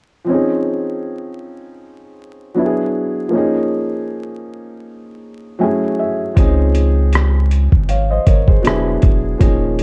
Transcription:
0.24 felt piano F3 C4
0.29 felt piano C#4 D#4
0.34 felt piano G#4
2.54 felt piano F#3 B3 D4 E4
2.59 felt piano F#4
2.66 felt piano G#4
3.28 felt piano F3 A#3
3.33 felt piano C#4 D#4
3.38 felt piano G#4
5.59 felt piano F#3 A3 C#4 E4 G#5
5.64 felt piano G#4
5.99 felt piano E5
6.35 sub bass C#2, felt piano F3 C4 C#4 D#4, kick, closed hi-hat
6.39 felt piano G#4
6.75 closed hi-hat
7.13 cross-stick, closed hi-hat
7.51 closed hi-hat
7.72 sub bass G#1, kick
7.89 felt piano C#5 F5, closed hi-hat
8.10 felt piano C5 D#5
8.27 sub bass G#1, felt piano A#4 C#5, kick, closed hi-hat
8.48 felt piano G#4 C5, kick
8.62 sub bass E1, felt piano F#3 B3 D4 E4, closed hi-hat
8.67 felt piano G#4, cross-stick
9.02 sub bass E1, kick, closed hi-hat
9.38 sub bass D#1, felt piano F3 A#3 C#4 D#4, kick, closed hi-hat
9.43 felt piano G#4
9.79 closed hi-hat

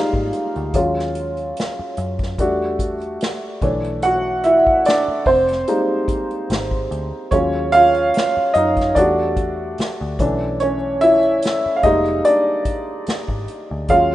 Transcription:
Already playing: upright piano G3 G#3 A#3 D#4 F4 D#5 F5
0.13 picked electric bass G#1, kick
0.33 closed hi-hat
0.56 picked electric bass D2, closed hi-hat
0.74 picked electric bass D#2, upright piano F#3 G#3 C#4 F4, kick, closed hi-hat
0.99 snare
1.15 closed hi-hat
1.37 closed hi-hat
1.57 snare, closed hi-hat
1.79 muted picked electric bass stroke
1.97 picked electric bass F#2, closed hi-hat
2.19 kick, snare, closed hi-hat
2.38 picked electric bass E2, upright piano G3 A3 D4 F#4, kick, closed hi-hat
2.79 kick, closed hi-hat
3.01 closed hi-hat
3.21 snare, closed hi-hat
3.62 picked electric bass B1, upright piano E3 A3 D4 C#5, kick, closed hi-hat
3.84 closed hi-hat
4.02 upright piano F#4 F#5, closed hi-hat
4.44 upright piano E4 E5, closed hi-hat
4.67 kick
4.85 upright piano D4 D5, snare, closed hi-hat
5.08 muted picked electric bass stroke
5.26 picked electric bass F1, upright piano C4 C5, kick, open hi-hat
5.48 snare, closed hi-hat
5.68 upright piano G3 G#3 A#3 D#4, closed hi-hat
6.08 kick, closed hi-hat
6.31 closed hi-hat
6.50 picked electric bass G#1, snare, closed hi-hat
6.71 kick
6.91 picked electric bass D2, closed hi-hat
7.31 picked electric bass D#2, upright piano F#3 G#3 C#4 F4 C#5, kick, closed hi-hat
7.72 upright piano F4 F5, closed hi-hat
7.94 closed hi-hat
8.14 snare, closed hi-hat
8.37 muted picked electric bass stroke
8.54 picked electric bass F#2, upright piano D#4 D#5, closed hi-hat
8.77 kick, snare, closed hi-hat
8.95 picked electric bass E2, upright piano G3 A3 D4 F#4 D5, kick, closed hi-hat
9.37 kick, closed hi-hat
9.78 muted picked electric bass stroke, snare, closed hi-hat
10.01 picked electric bass D2
10.19 picked electric bass B1, upright piano E3 A3 C#4 D4, kick, closed hi-hat
10.60 upright piano C#4 C#5, closed hi-hat
11.01 upright piano E4 E5, closed hi-hat
11.23 closed hi-hat
11.42 snare, closed hi-hat
11.66 muted picked electric bass stroke
11.76 upright piano F5
11.83 picked electric bass F1, upright piano G3 G#3 A#3 D#4 D#5, kick, closed hi-hat
12.06 closed hi-hat
12.25 upright piano D4 D5, closed hi-hat
12.65 kick, closed hi-hat
13.07 muted picked electric bass stroke, snare, closed hi-hat
13.28 picked electric bass G#1, kick
13.48 closed hi-hat
13.71 picked electric bass D2
13.88 picked electric bass D#2, upright piano F#3 G#3 C#4 F4 F5, kick, closed hi-hat

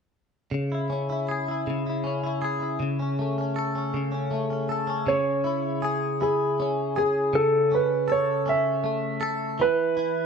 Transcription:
0.51 clean electric guitar C#3
0.72 clean electric guitar E4
0.90 clean electric guitar C#4
1.10 clean electric guitar E4
1.29 clean electric guitar G#4
1.48 clean electric guitar E4
1.67 clean electric guitar C#3
1.87 clean electric guitar E4
2.04 clean electric guitar C#4
2.24 clean electric guitar E4
2.42 clean electric guitar G#4
2.60 clean electric guitar E4
2.80 clean electric guitar C#3
2.99 clean electric guitar C#4
3.19 clean electric guitar A3
3.38 clean electric guitar C#4
3.56 clean electric guitar A4
3.75 clean electric guitar C#4
3.94 clean electric guitar C#3
4.12 clean electric guitar C#4
4.31 clean electric guitar A3
4.50 clean electric guitar C#4
4.69 clean electric guitar A4
4.87 clean electric guitar C#4
5.07 clean electric guitar C#3, grand piano C#5
5.44 clean electric guitar E4
5.82 clean electric guitar G#4
6.21 clean electric guitar E4, grand piano G#4
6.60 clean electric guitar C#4
6.96 clean electric guitar G#4, grand piano G#4
7.33 clean electric guitar C#3, grand piano A4
7.72 clean electric guitar C#4, grand piano B4
8.08 clean electric guitar A4, grand piano C#5
8.46 clean electric guitar C#4, grand piano E5
8.84 clean electric guitar A3
9.21 clean electric guitar A4
9.59 clean electric guitar E3, grand piano B4
9.97 clean electric guitar E4

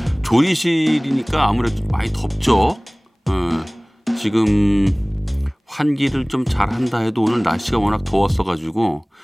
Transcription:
0.06 analog synth bass G#1, kick, closed hi-hat
0.31 snare
0.47 closed hi-hat
0.86 snare, closed hi-hat
1.11 snare
1.27 analog synth bass G#1, closed hi-hat
1.67 closed hi-hat
1.90 kick
2.07 closed hi-hat
2.30 closed hi-hat
2.46 analog synth bass C#2, snare, closed hi-hat
2.70 closed hi-hat
2.87 closed hi-hat
3.26 kick, closed hi-hat
3.51 snare
3.67 closed hi-hat
4.07 snare, closed hi-hat
4.47 analog synth bass G#1, closed hi-hat
4.87 kick, closed hi-hat
5.27 analog synth bass C#2, closed hi-hat
6.07 analog synth bass D#1, closed hi-hat
6.47 analog synth bass F#1, kick, closed hi-hat
6.71 snare
6.86 closed hi-hat
7.27 snare, closed hi-hat
7.51 snare
7.66 analog synth bass F#1, closed hi-hat
8.06 closed hi-hat
8.30 kick

